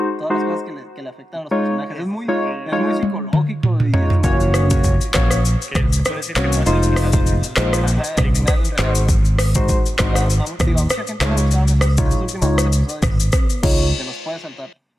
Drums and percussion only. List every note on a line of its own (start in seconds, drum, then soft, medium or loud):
3.03 high tom medium
3.33 mid tom medium
3.63 mid tom medium
3.80 mid tom medium
3.94 floor tom loud
4.10 floor tom medium
4.24 kick loud
4.24 shaker medium
4.40 shaker soft
4.54 cross-stick medium
4.54 shaker soft
4.70 kick medium
4.70 mid tom medium
4.70 shaker medium
4.84 kick medium
4.84 shaker medium
5.01 shaker medium
5.14 kick medium
5.14 cross-stick loud
5.14 clap loud
5.14 shaker medium
5.31 cross-stick medium
5.31 shaker loud
5.45 shaker medium
5.62 shaker soft
5.75 kick loud
5.75 cross-stick loud
5.75 mid tom loud
5.75 shaker medium
5.93 shaker medium
6.05 cross-stick loud
6.05 shaker medium
6.22 shaker medium
6.36 cross-stick medium
6.36 clap medium
6.36 shaker medium
6.53 shaker loud
6.66 shaker medium
6.83 shaker soft
6.96 cross-stick medium
6.96 open hi-hat medium
6.96 shaker medium
7.13 kick loud
7.13 mid tom medium
7.13 shaker medium
7.26 shaker medium
7.43 shaker soft
7.57 cross-stick loud
7.57 clap loud
7.57 shaker medium
7.73 cross-stick medium
7.73 shaker loud
7.88 shaker medium
8.04 shaker soft
8.17 kick loud
8.17 cross-stick loud
8.17 mid tom loud
8.17 shaker medium
8.35 shaker medium
8.47 kick loud
8.47 cross-stick loud
8.47 shaker medium
8.65 shaker medium
8.78 cross-stick medium
8.78 clap medium
8.78 shaker medium
8.95 shaker loud
9.09 kick loud
9.09 shaker medium
9.25 shaker soft
9.39 cross-stick medium
9.39 open hi-hat soft
9.39 shaker soft
9.55 kick loud
9.55 mid tom medium
9.55 shaker medium
9.68 kick medium
9.68 shaker medium
9.86 shaker medium
9.99 kick medium
9.99 cross-stick loud
9.99 clap loud
9.99 shaker medium
10.15 cross-stick medium
10.15 shaker loud
10.30 shaker medium
10.46 shaker soft
10.60 kick loud
10.60 cross-stick loud
10.60 mid tom loud
10.60 shaker medium
10.77 shaker medium
10.90 cross-stick loud
10.90 shaker medium
11.07 shaker medium
11.21 cross-stick medium
11.21 clap medium
11.21 shaker medium
11.38 shaker loud
11.51 shaker medium
11.68 shaker soft
11.81 cross-stick medium
11.81 shaker medium
11.98 kick loud
11.98 mid tom medium
11.98 shaker medium
12.11 shaker medium
12.28 shaker medium
12.42 shaker soft
12.58 cross-stick medium
12.58 shaker loud
12.73 shaker medium
12.89 shaker soft
13.03 kick loud
13.03 cross-stick loud
13.03 mid tom loud
13.03 shaker medium
13.20 shaker medium
13.32 kick loud
13.32 cross-stick loud
13.32 shaker medium
13.50 shaker medium
13.63 kick loud
13.63 crash medium